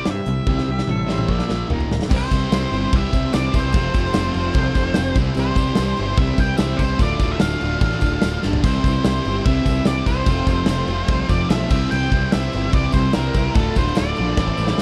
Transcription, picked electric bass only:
0.08 0.20 G2 medium
0.27 0.39 C2 medium
0.47 0.60 C2 medium
0.68 0.81 C2 medium
0.87 1.28 A1 medium
1.28 1.41 A#1 medium
1.50 1.63 A#1 medium
1.70 1.83 D#1 medium
1.89 2.03 D1 medium
2.11 2.24 C2 loud
2.31 2.45 C2 medium
2.51 2.65 C2 medium
2.72 2.85 G1 medium
2.92 3.06 C2 medium
3.13 3.27 C2 medium
3.34 3.47 C2 medium
3.54 3.76 C2 medium
3.74 3.88 F1 loud
3.94 4.08 F1 medium
4.16 4.29 F1 medium
4.35 4.49 F1 medium
4.54 4.68 C2 medium
4.75 4.89 F1 loud
4.97 5.11 F1 medium
5.16 5.30 C2 medium
5.37 5.50 C2 loud
5.55 5.70 C2 medium
5.79 5.92 C2 loud
5.99 6.13 G1 medium
6.18 6.32 C2 medium
6.38 6.52 C2 medium
6.59 6.73 C2 medium
6.79 6.93 C2 medium
6.99 7.13 D1 loud
7.20 7.34 D1 medium
7.41 7.55 D1 loud
7.62 7.76 D1 medium
7.82 7.96 A1 loud
8.02 8.16 D1 medium
8.24 8.37 D1 medium
8.45 8.58 G1 medium
8.63 8.77 C2 medium
8.84 8.98 C2 medium
9.05 9.19 C2 medium
9.26 9.39 G1 medium
9.46 9.59 C2 medium
9.66 9.80 C2 medium
9.87 10.01 C2 medium
10.07 10.21 C2 medium
10.27 10.41 F1 medium
10.47 10.61 F1 medium
10.67 10.81 F1 medium
10.87 11.02 F1 medium
11.09 11.23 C2 loud
11.29 11.43 F1 loud
11.50 11.64 B1 medium
11.70 11.84 C2 medium
11.92 12.06 C2 loud
12.12 12.25 C2 medium
12.35 12.48 C2 medium
12.54 12.67 G1 medium
12.73 12.87 C2 loud
12.93 13.07 C2 loud
13.16 13.29 C2 medium
13.35 13.49 C2 medium
13.56 13.69 D1 loud
13.77 13.90 D1 medium
13.99 14.12 D1 loud
14.19 14.32 A#1 medium
14.38 14.51 A1 medium
14.58 14.72 A1 medium
14.79 14.82 A1 medium

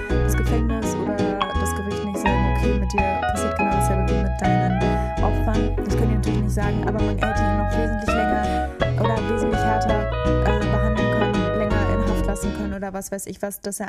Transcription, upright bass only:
0.10 0.68 B1 medium
0.82 1.40 F#1 medium
1.54 2.12 E2 medium
2.26 2.84 B1 medium
2.98 3.57 E2 medium
3.71 4.30 B1 medium
4.44 5.02 B1 medium
5.17 5.75 F#1 medium
5.89 6.18 B1 medium
6.26 6.57 B1 medium
6.61 6.92 A#1 medium
6.98 7.29 G#1 medium
7.35 7.93 F#1 medium
8.07 8.65 C#2 medium
8.80 9.09 E1 medium
9.16 9.47 F#1 medium
9.52 9.83 G#1 medium
9.88 10.19 A#1 medium
10.25 10.54 B1 loud
10.61 10.92 B1 medium
10.98 11.28 A#1 medium
11.34 11.65 G#1 medium
11.70 12.28 F#1 medium
12.43 12.74 C#2 medium

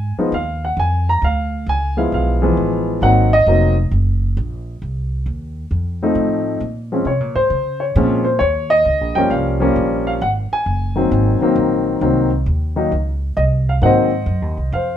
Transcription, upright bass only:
0.00 0.15 G#2 medium
0.17 muted upright bass stroke soft
0.32 0.76 D#2 medium
0.77 1.21 F2 medium
1.22 1.66 D2 medium
1.66 2.11 C#2 medium
2.12 2.56 B1 medium
2.57 3.01 A1 medium
3.02 3.46 G#1 medium
3.46 3.90 F1 medium
3.91 4.35 F#1 medium
4.37 4.81 A#1 medium
4.82 5.25 C2 medium
5.26 5.70 D#2 medium
5.71 6.14 F2 medium
6.15 6.59 A2 medium
6.60 7.04 A#2 medium
7.05 7.20 C3 medium
7.20 7.35 A#2 soft
7.35 7.50 G#2 medium
7.50 7.94 C#3 medium
7.96 8.40 A#2 medium
8.40 8.85 D#2 medium
8.85 9.01 C#2 medium
9.01 9.15 A#1 medium
9.16 9.30 G1 medium
9.31 9.75 C2 medium
9.76 10.20 A#1 medium
10.21 10.49 G#1 medium
10.52 muted upright bass stroke soft
10.66 11.10 F#1 medium
11.11 11.40 G#1 medium
11.41 muted upright bass stroke soft
11.56 12.00 A#1 medium
12.01 12.45 C2 medium
12.46 12.90 D#2 medium
12.92 13.36 C#2 medium
13.37 13.81 C2 medium
13.82 14.26 G#2 medium
14.26 14.42 F#2 medium
14.42 14.57 D#2 soft
14.57 14.71 C2 medium
14.72 14.97 F2 medium

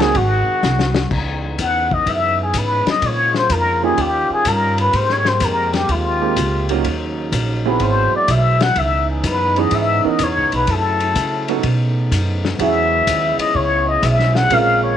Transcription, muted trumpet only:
0.02 0.19 G#4 loud
0.17 1.12 F#4 loud
1.61 1.95 F#5 loud
1.94 2.11 D#5 loud
2.10 2.41 E5 loud
2.43 2.60 G#4 medium
2.58 2.89 B4 medium
2.90 3.08 D#5 loud
3.07 3.37 C#5 loud
3.37 3.54 C5 loud
3.52 3.84 A#4 medium
3.84 4.03 G#4 medium
4.01 4.32 G4 loud
4.33 4.50 G#4 loud
4.48 4.79 A#4 medium
4.80 4.97 B4 loud
4.96 5.14 C5 loud
5.12 5.29 C#5 loud
5.27 5.46 C5 loud
5.44 5.74 A#4 medium
5.75 5.93 G4 medium
5.91 6.71 F4 medium
7.67 7.85 B4 medium
7.83 8.15 C5 loud
8.16 8.33 D5 loud
8.32 8.64 E5 medium
8.63 8.80 F#5 loud
8.79 9.10 E5 loud
9.11 9.27 G#4 medium
9.27 9.61 B4 medium
9.59 9.76 D#5 medium
9.75 10.09 E5 loud
10.08 10.25 D#5 medium
10.24 10.55 C#5 medium
10.55 10.73 B4 medium
10.71 11.50 A4 medium
12.62 13.37 E5 loud
13.40 13.58 D#5 loud
13.56 13.88 C#5 loud
13.89 14.07 D#5 loud
14.05 14.38 E5 loud
14.36 14.55 F#5 loud
14.54 14.83 F5 loud
14.84 14.96 C#5 loud

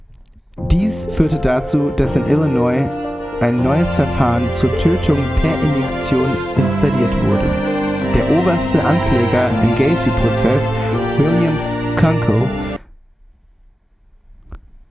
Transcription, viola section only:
0.94 1.65 C4 soft
0.94 1.65 A4 soft
1.66 2.02 C4 soft
1.66 2.02 A4 soft
2.02 2.38 D4 soft
2.02 2.38 A#4 soft
2.40 2.77 D4 soft
2.40 2.77 A#4 soft
2.78 3.17 D4 medium
3.19 3.58 D4 soft
3.19 3.58 A#4 soft
3.60 4.36 F4 soft
4.36 4.72 G4 soft
4.74 5.10 A4 soft
5.09 5.82 G4 medium
5.84 6.58 F4 medium
6.58 7.29 E4 medium
7.31 8.03 D4 medium
8.02 8.76 C4 medium
8.77 9.51 E4 medium
9.51 10.21 F4 medium
10.21 10.57 G4 medium
10.58 10.94 A4 medium
10.93 11.29 G4 medium
11.31 12.40 D4 soft
12.41 12.76 D4 medium

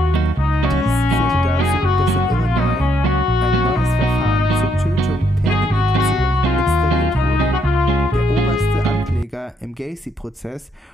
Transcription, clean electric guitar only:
0.14 0.30 F#3 medium
0.14 0.31 A#3 medium
0.14 0.31 D#4 medium
0.14 0.31 F#4 medium
0.36 muted clean electric guitar stroke soft
0.63 0.79 F#3 medium
0.63 0.79 A#3 medium
0.63 0.79 D#4 medium
0.63 0.80 F#4 medium
0.85 muted clean electric guitar stroke soft
1.11 1.27 F#3 medium
1.11 1.27 A#3 medium
1.11 1.28 D#4 medium
1.11 1.28 F#4 medium
1.34 muted clean electric guitar stroke soft
1.59 1.75 F#3 medium
1.59 1.76 A#3 medium
1.59 1.76 D#4 loud
1.59 1.76 F#4 loud
2.07 2.24 F#3 medium
2.07 2.24 A#3 medium
2.07 2.24 C#4 medium
2.07 2.25 F#4 loud
2.30 muted clean electric guitar stroke soft
2.56 2.72 F#3 medium
2.56 2.72 A#3 medium
2.56 2.73 C#4 medium
2.56 2.73 F#4 medium
2.79 muted clean electric guitar stroke soft
3.04 3.20 F#3 medium
3.04 3.21 A#3 medium
3.04 3.21 C#4 medium
3.04 3.21 F#4 loud
3.26 muted clean electric guitar stroke soft
3.53 3.69 F#3 medium
3.53 3.69 A#3 medium
3.53 3.69 C#4 medium
3.53 3.70 F#4 loud
4.01 4.17 F#3 medium
4.01 4.18 B3 medium
4.01 4.18 D#4 medium
4.01 4.18 F#4 medium
4.24 muted clean electric guitar stroke soft
4.50 4.66 F#3 medium
4.50 4.66 B3 medium
4.50 4.66 D#4 medium
4.50 4.67 F#4 medium
4.72 muted clean electric guitar stroke soft
4.98 5.14 F#3 medium
4.98 5.14 B3 medium
4.98 5.15 D#4 medium
4.98 5.15 F#4 medium
5.20 muted clean electric guitar stroke soft
5.46 5.62 F#3 medium
5.46 5.62 B3 medium
5.46 5.63 D#4 medium
5.46 5.63 F#4 medium
5.95 6.11 F#3 medium
5.95 6.11 C4 medium
5.95 6.11 D#4 loud
5.95 6.12 G#4 medium
6.17 muted clean electric guitar stroke soft
6.43 6.59 F#3 medium
6.43 6.60 C4 medium
6.43 6.60 D#4 medium
6.43 6.60 G#4 medium
6.66 muted clean electric guitar stroke soft
6.91 7.07 F#3 medium
6.91 7.07 C4 medium
6.91 7.08 D#4 loud
6.91 7.08 G#4 medium
7.13 muted clean electric guitar stroke soft
7.39 7.56 F#3 medium
7.39 7.56 C4 medium
7.39 7.56 D#4 medium
7.39 7.57 G#4 medium
7.88 8.04 G#3 medium
7.88 8.04 C#4 medium
7.88 8.05 F4 medium
7.88 8.05 G#4 medium
8.11 muted clean electric guitar stroke medium
8.37 8.53 G#3 medium
8.37 8.53 C#4 medium
8.37 8.53 F4 medium
8.37 8.53 G#4 medium
8.59 muted clean electric guitar stroke soft
8.85 9.01 G#3 medium
8.85 9.01 C#4 medium
8.85 9.02 F4 medium
8.85 9.02 G#4 medium
9.07 muted clean electric guitar stroke soft

